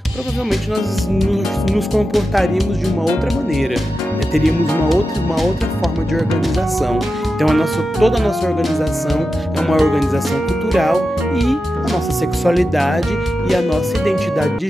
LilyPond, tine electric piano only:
\new Staff \with { instrumentName = "Tine electric piano" } { \time 7/8 \key gis \minor \tempo 4 = 130 << { r2. r8 | r2. r8 | r2. r8 | r2 r8 gis''4 |
r2. r8 | r2 r8 gis''4 | r2. r8 | r2. r8 |
r2. r8 | } \\ { r4. <fis ais cis' dis' gis'>4 <fis ais cis' dis' fis'>8 <fis ais cis' dis' gis'>8~ | <fis ais cis' dis' gis'>4~ <fis ais cis' dis' gis'>16 r16 <fis ais cis' dis' fis'>4 <fis ais cis' dis' gis'>8 <fis ais cis' dis' ais'>8~ | <fis ais cis' dis' ais'>4~ <fis ais cis' dis' ais'>16 r16 <fis ais cis' dis' fis'>4 <fis ais cis' dis' fis'>8 <fis ais cis' dis' gis'>8~ | <fis ais cis' dis' gis'>4~ <fis ais cis' dis' gis'>16 r16 <fis ais cis' dis' gis'>4 <fis ais cis' dis' ais'>8 <fis ais cis' dis' fis'>8 |
r8. <fis ais b cis' gis'>4~ <fis ais b cis' gis'>16 <b, fis ais cis' gis'>4 <fis ais b cis' ais'>8 | r8. <eis b cis' dis' gis'>4~ <eis b cis' dis' gis'>16 <eis b cis' dis' ais'>4 <eis b cis' dis' b'>8 | r8. <fis ais dis' e' gis'>4~ <fis ais dis' e' gis'>16 <fis ais dis' e' ais'>4 <fis ais dis' e' gis'>8 | r8. <fis b cis' dis' ais'>4~ <fis b cis' dis' ais'>16 <fis b cis' dis' ais'>4 <fis b cis' dis' gis'>8 |
r8. <gis b cis' fis' b'>4~ <gis b cis' fis' b'>16 <gis b cis' fis' ais'>4 <gis b cis' fis' b'>8 | } >> }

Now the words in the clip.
provavelmente nós nos, nos comportaríamos de uma outra maneira, né? teríamos uma outra, uma outra forma de organização. Então, a nossa, toda a nossa organização é uma organização cultural e a nossa sexualidade e a nossa identidade de